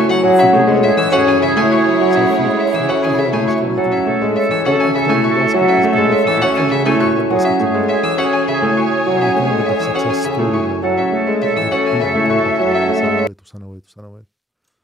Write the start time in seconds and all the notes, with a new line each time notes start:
Already playing: F#4 G#4 A4 C#5 E5 F#5 A5
0.09 F#3 F#5 G#5
0.23 F#3 E4 G#4 C#5 F#5
0.38 C#4 C#5 E5
0.53 A3 G#4
0.67 G#3 A4
0.83 G#4 C#5 E5
0.97 E3 C#5 E6
1.12 C#4 F#4 A4 F#5
1.17 G#4
1.27 C#4 G#5
1.42 C#3 E5
1.48 G#4
1.56 A3 E4 C#5 G#5
1.71 F#4 E5 C#6
1.78 G#4
1.86 F#3 G#5
2.00 F#3 C#5 F#5
2.10 G#4
2.15 C#4 C#5 E5
2.29 A3 G#4
2.40 G#4
2.44 G#3 A4
2.59 C#5 E5
2.70 E3 G#4
2.74 C#5 E6
2.89 C#4 F#4 A4 F#5
3.01 C#4 G#4 G#5
3.18 C#3 E5
3.31 A3 E4 G#4 C#5 G#5
3.47 F#4 E5 C#6
3.63 F#3 G#5
3.77 F#3 A3 A4 C#5 E5 F#5
3.91 C#4 C#5 E5
4.07 A3 G#4 A4
4.21 G#3 A4
4.36 A4 C#5 E5
4.51 E3 C#5 E6
4.65 C#4 F#4 A4 F#5
4.69 A4
4.79 C#4 G#5
4.95 C#3 E5
5.00 A4
5.09 A3 E4 C#5 G#5
5.24 F#4 E5 C#6
5.31 A4
5.39 G#5
5.53 F#3 C#5 F#5
5.61 A4
5.68 C#4 C#5 E5
5.83 A3 G#4
5.93 A4
5.97 G#3 A4
6.12 C#5 E5
6.24 E3 A4 C#5 E6
6.42 C#4 F#4 A4 F#5
6.54 C#4 A4 G#5
6.71 C#3 E5
6.85 A3 E4 A4 C#5 G#5
7.00 F#4 E5 C#6
7.16 G#5
7.30 F#3 G#4 C#5 F#5 G#5
7.44 C#4 C#5 E5
7.59 A3 G#4
7.74 G#3 A4
7.89 G#4 C#5 E5
8.03 E3 C#5 E6
8.18 C#4 F#4 A4 F#5
8.22 G#4
8.33 C#4 G#5
8.47 C#3 E5
8.53 G#4
8.62 A3 E4 C#5
8.77 F#4 E5 C#6
8.85 G#4
8.91 G#5
9.06 F#3 C#5 F#5
9.15 G#4
9.21 C#4 C#5 E5
9.36 A3 G#4
9.45 G#4
9.50 G#3 A4
9.65 C#5 E5
9.76 E3 G#4
9.80 C#5 E6
9.94 C#4 F#4 A4 F#5
10.07 C#4 G#4 G#5
10.24 C#3 E5
10.38 A3 E4 G#4 C#5
10.53 F#4 E5 C#6
10.68 G#5
10.82 F#3 A3 A4 C#5 E5 F#5
10.97 C#4 C#5 E5
11.12 A3 G#4 A4
11.27 G#3 A4
11.41 A4 C#5 E5
11.56 E3 C#5 E6
11.70 C#4 F#4 A4 F#5
11.75 A4
11.85 G#5
12.00 C#3 E5
12.06 A4
12.15 A3 E4 C#5
12.30 F#4 E5 C#6
12.37 A4
12.44 G#5
12.59 F#3 C#5 F#5
12.67 A4
12.74 C#4 C#5 E5
12.89 A3 G#4
12.98 A4
13.03 G#3 A4
13.18 C#5 E5